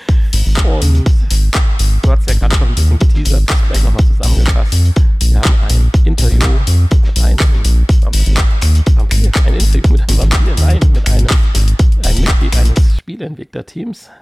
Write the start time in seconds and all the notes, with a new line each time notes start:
0.09 kick, closed hi-hat
0.33 G#1, open hi-hat
0.46 G#1
0.57 kick, snare, clap, closed hi-hat
0.82 D#2, closed hi-hat, open hi-hat
0.95 closed hi-hat
1.06 kick, closed hi-hat
1.31 G#1, closed hi-hat, open hi-hat
1.54 kick, snare, clap, closed hi-hat
1.79 G#1, closed hi-hat, open hi-hat
2.03 kick, closed hi-hat
2.28 G#1, snare, closed hi-hat, open hi-hat
2.41 G#1, snare
2.51 kick, snare, clap, closed hi-hat
2.77 D#2, closed hi-hat, open hi-hat
3.00 kick, closed hi-hat
3.14 snare
3.25 G#1, closed hi-hat, open hi-hat
3.50 kick, snare, clap, closed hi-hat, open hi-hat
3.63 snare
3.74 G#1, snare, closed hi-hat, open hi-hat
3.99 kick, closed hi-hat
4.23 A#1, open hi-hat
4.36 A#1
4.47 kick, snare, clap
4.72 F2, closed hi-hat, open hi-hat
4.85 closed hi-hat
4.96 kick, closed hi-hat
5.21 A#1, closed hi-hat, open hi-hat
5.45 kick, snare, clap, closed hi-hat
5.70 A#1, closed hi-hat, open hi-hat
5.94 kick, closed hi-hat
6.18 A#1, snare, closed hi-hat, open hi-hat
6.31 A#1, snare
6.41 kick, snare, clap, closed hi-hat
6.67 F2, closed hi-hat, open hi-hat
6.91 kick, closed hi-hat
7.04 snare
7.16 A#1, closed hi-hat, open hi-hat
7.40 kick, snare, clap, closed hi-hat, open hi-hat
7.53 snare
7.64 A#1, closed hi-hat, open hi-hat
7.89 kick, closed hi-hat
8.02 closed hi-hat
8.13 G#1, open hi-hat
8.26 G#1, closed hi-hat
8.38 kick, snare, clap, closed hi-hat
8.51 closed hi-hat
8.61 D#2, finger snap, closed hi-hat, open hi-hat
8.75 closed hi-hat
8.86 kick, closed hi-hat
9.00 closed hi-hat
9.11 G#1, finger snap, closed hi-hat, open hi-hat
9.24 closed hi-hat
9.35 kick, snare, clap, closed hi-hat
9.48 closed hi-hat
9.60 G#1, closed hi-hat, open hi-hat
9.73 closed hi-hat
9.84 kick, closed hi-hat
9.97 closed hi-hat
10.08 G#1, snare, closed hi-hat, open hi-hat
10.21 G#1, snare, closed hi-hat
10.33 kick, snare, clap, closed hi-hat
10.46 closed hi-hat
10.57 D#2, closed hi-hat, open hi-hat
10.70 closed hi-hat
10.81 kick, closed hi-hat
10.94 snare, closed hi-hat
11.06 G#1, finger snap, closed hi-hat, open hi-hat
11.19 closed hi-hat
11.30 kick, snare, clap, closed hi-hat, open hi-hat
11.43 snare, closed hi-hat
11.54 G#1, snare, closed hi-hat, open hi-hat
11.68 closed hi-hat
11.79 kick, closed hi-hat
11.92 closed hi-hat
12.03 D#1, open hi-hat
12.17 D#1, closed hi-hat
12.28 kick, snare, clap, closed hi-hat
12.41 closed hi-hat
12.52 A#1, finger snap, closed hi-hat, open hi-hat
12.65 closed hi-hat
12.76 kick, closed hi-hat
12.90 closed hi-hat